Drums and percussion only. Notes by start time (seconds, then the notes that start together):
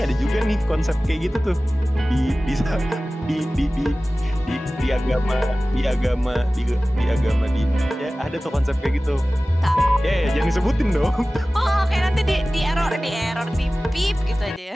0.11 high conga
0.29 cabasa
0.41 cross-stick, cabasa
0.60 cabasa
0.73 low conga
0.92 cabasa
1.04 kick, cabasa
1.22 cabasa
1.35 kick, cross-stick
1.54 cabasa
1.67 cabasa
1.86 cabasa
1.98 low conga
2.15 high conga, cabasa
2.29 kick, cabasa
2.48 cabasa
2.59 high conga
2.79 cabasa
2.92 cross-stick, cabasa
3.11 cabasa
3.22 low conga
3.41 cabasa
3.54 kick, cabasa
3.73 cabasa
3.85 kick, cross-stick
4.04 cabasa
4.18 cabasa
4.35 cabasa
4.48 low conga
4.66 high conga, cabasa
4.79 kick, cabasa
4.98 cabasa
5.11 high conga
5.29 cabasa
5.42 cross-stick, cabasa
5.61 cabasa
5.73 low conga
5.91 cabasa
6.04 kick, cabasa
6.23 cabasa
6.35 kick, cross-stick
6.54 cabasa
6.68 cabasa
6.85 cabasa
6.98 low conga
7.16 high conga, cabasa
7.29 kick, cabasa
7.47 cabasa
7.59 high conga
7.79 cabasa
7.91 cross-stick, cabasa
8.10 cabasa
8.23 low conga
8.41 cabasa
8.54 kick, cabasa
8.73 cabasa
8.85 kick, cross-stick
9.04 cabasa
9.18 cabasa
9.36 cabasa
9.47 low conga
9.65 high conga, cabasa
9.78 kick, muted conga, cabasa
9.98 cabasa
10.10 high conga
10.27 muted conga, cabasa
10.42 cross-stick, cabasa
10.60 cabasa
10.72 low conga
10.89 muted conga, cabasa
11.04 kick, cabasa
11.23 cabasa
11.34 kick, cross-stick, muted conga
11.54 cabasa
11.67 cabasa
11.85 cabasa
11.97 muted conga, low conga
12.14 high conga, cabasa
12.29 kick, cabasa
12.46 muted conga, cabasa
12.59 high conga
12.79 cabasa
12.91 cross-stick, cabasa
13.09 muted conga, cabasa
13.22 low conga
13.41 cabasa
13.53 kick, muted conga, cabasa
13.72 cabasa
13.85 kick, cross-stick
14.03 cabasa
14.15 muted conga, cabasa
14.34 cabasa
14.46 low conga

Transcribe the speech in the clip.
ada juga nih konsep kayak gitu tuh di di di di di di, di agama di agama di di agama di Indonesia ada tuh konsep kayak gitu. Ya, ya jangan disebutin dong. oh oke nanti di di error di error di pip gitu aja